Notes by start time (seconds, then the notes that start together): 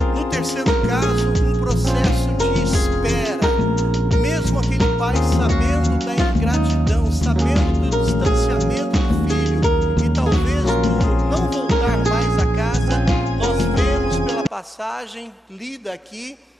Already playing: C4 C#4 A#4
0.00 F4 G#4
0.16 cabasa
0.32 low conga, cabasa
0.49 closed hi-hat, cabasa
0.66 A#4, kick, snare, closed hi-hat, cabasa
0.83 A#1, high conga, cabasa
1.02 G#4, cabasa
1.18 closed hi-hat, cabasa
1.35 kick, closed hi-hat, cabasa
1.54 cabasa
1.69 A#1, high conga, low conga, cabasa
1.84 C4 C#4 F4, closed hi-hat, cabasa
1.90 C5
2.04 F4, kick, snare, closed hi-hat, cabasa
2.23 cabasa
2.38 F1 A#4, cabasa
2.55 closed hi-hat, high conga, low conga, cabasa
2.70 C4 C#4 F4, kick, closed hi-hat
2.74 G#4, cabasa
2.92 cabasa
3.08 low conga, cabasa
3.25 closed hi-hat, cabasa
3.42 A#4, kick, snare, closed hi-hat, cabasa
3.59 A#1, high conga, cabasa
3.78 cabasa
3.94 closed hi-hat, cabasa
4.11 A#4, kick, closed hi-hat, cabasa
4.30 cabasa
4.44 A#1, high conga, low conga, cabasa
4.63 closed hi-hat, cabasa
4.80 A#4, kick, snare, closed hi-hat, cabasa
4.98 cabasa
5.13 D#2 C4 C#4 F4 G#4, cabasa
5.32 closed hi-hat, high conga, low conga, cabasa
5.46 F#3 A#3, kick, closed hi-hat
5.50 C#4 F#4 F5, cabasa
5.67 cabasa
5.84 low conga, cabasa
6.01 closed hi-hat, cabasa
6.18 F4, kick, snare, closed hi-hat, cabasa
6.35 D#2, high conga, cabasa
6.53 D#4, cabasa
6.70 closed hi-hat, cabasa
6.87 kick, closed hi-hat, cabasa
7.06 cabasa
7.21 D#2, high conga, low conga, cabasa
7.36 F#3 A#3, closed hi-hat
7.40 C#4 G#4, cabasa
7.56 F4, kick, snare, closed hi-hat, cabasa
7.74 cabasa
7.90 A#1 A#4, cabasa
8.07 closed hi-hat, high conga, low conga, cabasa
8.22 F#3 A#3 C#4 G#4, kick, closed hi-hat, cabasa
8.28 F5
8.43 cabasa
8.59 low conga, cabasa
8.77 closed hi-hat, cabasa
8.94 F#4, kick, snare, closed hi-hat, cabasa
9.10 D#2, high conga, cabasa
9.30 G#4, cabasa
9.46 closed hi-hat, cabasa
9.62 A#4, kick, closed hi-hat, cabasa
9.81 cabasa
9.97 D#2, high conga, low conga, cabasa
10.15 closed hi-hat, cabasa
10.26 G#4
10.31 F#4, kick, snare, closed hi-hat, cabasa
10.50 cabasa
10.65 A#1 F#3 A#3 C#4 F4 A#4, cabasa
10.83 closed hi-hat, high conga, low conga, cabasa
10.98 C4 C#4 F4 G#5 G#6, kick, closed hi-hat, cabasa
11.04 G#4
11.19 cabasa
11.34 low conga, cabasa
11.52 closed hi-hat, cabasa
11.69 A#4, kick, snare, closed hi-hat, cabasa
11.87 A#1, high conga, cabasa
12.05 G#4, cabasa
12.21 closed hi-hat, cabasa
12.38 kick, closed hi-hat, cabasa
12.56 high bongo, cabasa
12.73 A#1, high conga, low conga, cabasa
12.88 C4 C#4, closed hi-hat, cabasa
12.92 F4 C5
13.07 F4, kick, snare, closed hi-hat, cabasa
13.26 cabasa
13.42 F1 A#4, high bongo, cabasa
13.59 closed hi-hat, high conga, low conga, cabasa
13.74 C4 C#4, kick, closed hi-hat
13.78 F4 G#4, cabasa
13.95 cabasa
14.11 low conga, cabasa
14.29 closed hi-hat, cabasa